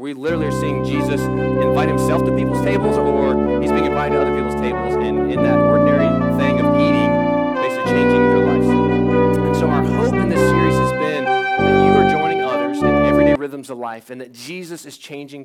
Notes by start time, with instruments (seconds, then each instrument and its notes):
0.28 tuba C2, trombone section C4, french horn section D4 G4, trumpet section C5
0.93 trombone section D4, trumpet section D5
1.15 trombone section C4, trumpet section C5
1.36 trombone section C4, trumpet section C5
1.55 trombone section C4, trumpet section C5
2.50 trombone section B3, trumpet section B4
2.82 tuba D2, trombone section A3, french horn section F#4, trumpet section A4
3.45 trombone section B3, trumpet section B4
3.66 trombone section A3, trumpet section A4
3.87 trombone section A3, trumpet section A4
4.08 trombone section A3, trumpet section A4
4.70 trombone section F#3, trumpet section F#4
4.92 trombone section A3, trumpet section A4
5.13 trombone section F#3, trumpet section F#4
5.35 tuba A#1, french horn section C4 F4, trombone section D4, trumpet section D5
5.98 trombone section E4, trumpet section E5
6.19 trombone section D4, trumpet section D5
6.39 trombone section D4, trumpet section D5
6.60 trombone section D4, trumpet section D5
7.54 trombone section C4, trumpet section C5
7.84 tuba B1, trombone section B3, french horn section D4 G4, trumpet section B4
8.45 trombone section C4, trumpet section C5
8.66 trombone section B3, trumpet section B4
8.87 trombone section B3, trumpet section B4
9.07 trombone section B3, trumpet section B4
9.69 trombone section G3, trumpet section G4
9.90 trombone section B3, trumpet section B4
10.12 trombone section G3, trumpet section G4
10.34 tuba C2, trombone section C4, french horn section D4 G4, trumpet section C5
11.26 trombone section G4, trumpet section G5
11.56 tuba G1, french horn section D4 G4, trombone section G4, trumpet section G5
12.49 trombone section D4, trumpet section D5
12.81 tuba D2, french horn section D4 F#4, trombone section D4, trumpet section D5